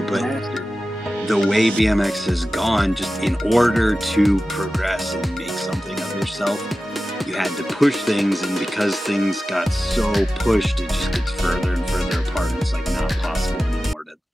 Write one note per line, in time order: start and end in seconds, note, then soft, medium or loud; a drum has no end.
0.00 1.03 G#2 medium
0.00 1.76 G#2 medium
0.00 1.03 G#3 medium
0.00 1.76 G#3 medium
0.00 1.03 B3 medium
0.00 1.76 B3 medium
0.00 1.76 D#4 medium
0.00 1.70 G#4 loud
0.00 1.03 A#4 medium
0.00 1.03 D#5 loud
0.00 1.76 A#5 medium
0.57 high woodblock medium
0.81 reverse cymbal medium
1.06 1.52 G#2 medium
1.06 1.52 G#3 medium
1.06 1.52 B3 medium
1.06 1.52 A#4 medium
1.06 1.52 D#5 medium
1.43 high woodblock medium
1.55 1.77 G#3 medium
1.55 1.77 B3 medium
1.55 1.77 A#4 medium
1.55 1.77 D#5 medium
1.79 5.69 D#2 medium
1.79 5.69 D#3 medium
1.79 3.00 F#3 medium
1.79 3.00 C#4 medium
1.79 5.69 C#4 medium
1.79 1.87 F#4 medium
1.79 5.69 F#4 medium
1.79 3.00 A#4 medium
1.79 7.66 A#4 medium
1.79 2.44 C#5 loud
1.79 9.17 A#5 medium
1.79 kick loud
1.79 snare soft
1.79 closed hi-hat medium
1.79 riser medium
1.92 closed hi-hat soft
2.04 2.07 A#4 medium
2.04 open hi-hat loud
2.17 2.24 C#5 loud
2.17 closed hi-hat medium
2.29 kick loud
2.29 snare soft
2.29 closed hi-hat medium
2.42 2.48 F#4 medium
2.42 closed hi-hat soft
2.53 2.61 A#4 loud
2.53 3.18 C#5 medium
2.53 open hi-hat loud
2.53 high woodblock medium
2.66 closed hi-hat medium
2.78 2.85 C#5 medium
2.78 kick loud
2.78 snare medium
2.78 closed hi-hat medium
2.91 2.95 C#5 medium
3.02 3.49 F#3 medium
3.02 3.49 C#4 medium
3.02 3.49 A#4 medium
3.02 3.49 D#5 medium
3.02 open hi-hat loud
3.15 3.20 A#4 medium
3.15 closed hi-hat medium
3.27 5.64 A#4 loud
3.27 3.34 C#5 medium
3.27 kick loud
3.27 snare medium
3.27 closed hi-hat medium
3.40 high woodblock medium
3.52 3.73 F#3 medium
3.52 3.73 C#4 medium
3.52 3.59 F#4 loud
3.52 3.73 A#4 medium
3.52 3.73 D#5 medium
3.52 open hi-hat loud
3.65 3.69 A#4 medium
3.65 closed hi-hat medium
3.76 4.96 F#3 medium
3.76 4.96 C#4 medium
3.76 3.84 F#4 medium
3.76 4.96 A#4 medium
3.76 4.96 D#5 loud
3.76 kick loud
3.76 snare medium
3.76 closed hi-hat medium
3.89 closed hi-hat soft
4.01 4.04 A#4 medium
4.01 open hi-hat loud
4.14 4.20 C#5 loud
4.14 closed hi-hat medium
4.25 kick loud
4.25 snare medium
4.25 closed hi-hat medium
4.38 4.45 F#4 medium
4.38 closed hi-hat soft
4.50 4.57 A#4 loud
4.50 open hi-hat loud
4.50 high woodblock medium
4.63 closed hi-hat soft
4.74 4.82 C#5 medium
4.74 kick loud
4.74 snare medium
4.74 closed hi-hat medium
4.87 4.92 C#5 medium
4.87 closed hi-hat soft
4.99 5.46 F#3 medium
4.99 5.46 C#4 medium
4.99 5.46 A#4 medium
4.99 5.46 D#5 loud
4.99 open hi-hat loud
5.12 5.17 A#4 medium
5.12 closed hi-hat medium
5.24 5.31 C#5 medium
5.24 kick loud
5.24 snare medium
5.24 closed hi-hat medium
5.37 closed hi-hat soft
5.37 high woodblock medium
5.48 5.70 F#3 medium
5.48 5.70 C#4 medium
5.48 5.56 F#4 loud
5.48 5.70 A#4 medium
5.48 5.70 D#5 medium
5.48 open hi-hat loud
5.61 5.66 A#4 medium
5.61 closed hi-hat medium
5.73 9.14 G#2 medium
5.73 6.69 G#2 medium
5.73 9.14 G#3 medium
5.73 6.69 G#3 medium
5.73 6.69 B3 medium
5.73 9.14 B3 medium
5.73 9.14 D#4 medium
5.73 5.80 G#4 medium
5.73 6.69 A#4 medium
5.73 6.37 D#5 loud
5.73 6.69 D#5 loud
5.73 kick loud
5.73 snare medium
5.73 closed hi-hat medium
5.86 closed hi-hat soft
5.97 6.00 A#4 medium
5.97 snare medium
5.97 open hi-hat loud
6.10 6.17 B4 medium
6.10 closed hi-hat medium
6.22 kick loud
6.22 snare medium
6.22 closed hi-hat medium
6.35 6.42 G#4 medium
6.35 closed hi-hat soft
6.46 6.54 A#4 medium
6.46 6.69 C#5 medium
6.46 snare medium
6.46 open hi-hat loud
6.46 high woodblock medium
6.60 closed hi-hat soft
6.71 7.68 G#2 medium
6.71 7.68 G#3 medium
6.71 7.68 B3 medium
6.71 6.79 G#4 medium
6.71 7.68 A#4 medium
6.71 7.36 D#5 loud
6.71 7.68 D#5 loud
6.71 kick loud
6.71 snare medium
6.71 closed hi-hat medium
6.96 6.99 A#4 medium
6.96 snare medium
6.96 open hi-hat loud
7.09 7.15 B4 loud
7.09 closed hi-hat soft
7.20 kick loud
7.20 snare medium
7.20 closed hi-hat medium
7.33 7.40 G#4 medium
7.33 high woodblock medium
7.45 7.52 A#4 loud
7.45 7.68 C#5 medium
7.45 snare medium
7.45 open hi-hat loud
7.58 closed hi-hat medium
7.69 8.17 G#2 loud
7.69 8.17 G#3 medium
7.69 8.17 B3 medium
7.69 7.77 G#4 medium
7.69 9.16 G#4 loud
7.69 8.17 A#4 medium
7.69 8.17 D#5 loud
7.69 kick loud
7.69 snare medium
7.69 closed hi-hat medium
7.83 snare medium
7.83 closed hi-hat soft
7.94 7.97 A#4 medium
7.94 snare medium
7.94 open hi-hat loud
8.07 8.14 B4 loud
8.07 snare medium
8.07 closed hi-hat medium
8.18 8.66 G#2 loud
8.18 8.66 G#3 medium
8.18 8.66 B3 medium
8.18 8.26 G#4 medium
8.18 8.66 A#4 medium
8.18 8.66 D#5 loud
8.18 kick loud
8.18 snare loud
8.18 closed hi-hat medium
8.32 snare medium
8.32 closed hi-hat soft
8.43 8.46 A#4 medium
8.43 snare loud
8.43 open hi-hat loud
8.43 high woodblock medium
8.56 8.63 B4 loud
8.56 snare medium
8.56 closed hi-hat medium
8.68 8.91 G#2 loud
8.68 8.91 G#3 medium
8.68 8.91 B3 medium
8.68 8.75 G#4 medium
8.68 8.91 A#4 medium
8.68 8.91 D#5 loud
8.68 kick loud
8.68 snare loud
8.68 closed hi-hat medium
8.81 snare medium
8.81 closed hi-hat soft
8.92 9.15 G#2 loud
8.92 9.15 G#3 medium
8.92 9.15 B3 medium
8.92 9.00 G#4 medium
8.92 9.15 A#4 medium
8.92 9.15 D#5 loud
8.92 snare loud
8.92 open hi-hat loud
9.06 snare medium
9.06 closed hi-hat soft
9.17 9.40 D#5 loud
9.42 9.64 D#5 loud
9.66 10.86 F#3 loud
9.66 13.56 F#3 medium
9.66 10.86 C#4 medium
9.66 13.56 C#4 medium
9.66 13.56 D#4 medium
9.66 9.74 F#4 medium
9.66 10.86 A#4 medium
9.66 10.31 C#5 loud
9.66 10.86 D#5 loud
9.66 9.74 F#5 medium
9.66 kick loud
9.66 closed hi-hat medium
9.66 crash loud
9.66 sub drop medium
9.79 closed hi-hat soft
9.91 10.09 D#1 loud
9.91 9.94 A#4 medium
9.91 9.94 A#5 medium
9.91 open hi-hat loud
10.04 10.11 C#5 loud
10.04 10.11 C#6 medium
10.04 closed hi-hat medium
10.15 kick loud
10.15 clap loud
10.15 closed hi-hat medium
10.28 10.35 F#4 medium
10.28 10.35 F#5 medium
10.28 closed hi-hat soft
10.40 10.58 A#1 medium
10.40 10.48 A#4 loud
10.40 11.05 C#5 loud
10.40 10.48 A#5 medium
10.40 open hi-hat loud
10.40 high woodblock medium
10.53 closed hi-hat medium
10.65 10.72 C#5 medium
10.65 10.72 C#6 medium
10.65 kick loud
10.65 closed hi-hat medium
10.78 10.82 C#5 medium
10.78 10.82 C#6 medium
10.78 closed hi-hat soft
10.89 10.99 D#1 loud
10.89 11.36 F#3 medium
10.89 11.36 C#4 medium
10.89 11.36 A#4 medium
10.89 11.36 D#5 loud
10.89 open hi-hat loud
11.02 11.19 D#1 medium
11.02 11.07 A#4 medium
11.02 11.07 A#5 medium
11.02 clap soft
11.02 closed hi-hat medium
11.14 13.50 A#4 loud
11.14 11.21 C#5 medium
11.14 11.21 C#6 medium
11.14 kick loud
11.14 clap loud
11.14 closed hi-hat medium
11.27 closed hi-hat soft
11.27 high woodblock medium
11.38 11.56 D#1 loud
11.38 11.60 F#3 medium
11.38 11.60 C#4 medium
11.38 11.46 F#4 loud
11.38 11.60 A#4 medium
11.38 11.60 D#5 medium
11.38 11.46 F#5 medium
11.38 open hi-hat loud
11.51 11.56 A#4 medium
11.51 11.56 A#5 medium
11.51 closed hi-hat medium
11.63 12.83 F#3 loud
11.63 12.83 C#4 medium
11.63 11.71 F#4 medium
11.63 12.83 A#4 medium
11.63 12.83 D#5 loud
11.63 11.71 F#5 medium
11.63 kick loud
11.63 closed hi-hat medium
11.76 closed hi-hat soft
11.88 12.06 D#1 medium
11.88 11.91 A#4 medium
11.88 11.91 A#5 medium
11.88 open hi-hat loud
12.01 12.07 C#5 loud
12.01 12.07 C#6 medium
12.01 closed hi-hat medium
12.12 kick loud
12.12 clap loud
12.12 closed hi-hat medium
12.25 12.32 F#4 medium
12.25 12.32 F#5 medium
12.25 closed hi-hat soft
12.37 12.55 A#1 loud
12.37 12.44 A#4 loud
12.37 12.44 A#5 medium
12.37 open hi-hat loud
12.37 high woodblock medium
12.50 closed hi-hat medium
12.61 12.69 C#5 medium
12.61 12.69 C#6 medium
12.61 kick loud
12.61 closed hi-hat medium
12.74 12.79 C#5 medium
12.74 12.79 C#6 medium
12.74 closed hi-hat soft
12.86 12.95 D#1 loud
12.86 13.32 F#3 medium
12.86 13.32 C#4 medium
12.86 13.32 A#4 medium
12.86 13.32 D#5 loud
12.86 open hi-hat loud
12.99 13.16 D#1 medium
12.99 13.03 A#4 medium
12.99 13.03 A#5 medium
12.99 closed hi-hat medium
13.10 13.18 C#5 medium
13.10 13.18 C#6 medium
13.10 kick loud
13.10 clap loud
13.10 closed hi-hat medium
13.23 clap soft
13.23 closed hi-hat soft
13.23 high woodblock medium
13.35 13.53 D#1 loud
13.35 13.57 F#3 medium
13.35 13.57 C#4 medium
13.35 13.43 F#4 loud
13.35 13.57 A#4 medium
13.35 13.57 D#5 medium
13.35 13.43 F#5 medium
13.35 open hi-hat loud
13.48 13.53 A#4 medium
13.48 13.53 A#5 medium
13.48 closed hi-hat medium
13.60 13.93 G#2 loud
13.60 13.93 G#3 medium
13.60 13.93 B3 medium
13.60 13.67 G#4 medium
13.60 13.93 A#4 medium
13.60 13.93 D#5 loud
13.60 13.67 G#5 medium
13.60 kick loud
13.60 closed hi-hat medium
13.73 closed hi-hat soft
13.84 13.93 G#1 loud
13.84 13.87 A#4 medium
13.84 13.87 A#5 medium
13.84 open hi-hat loud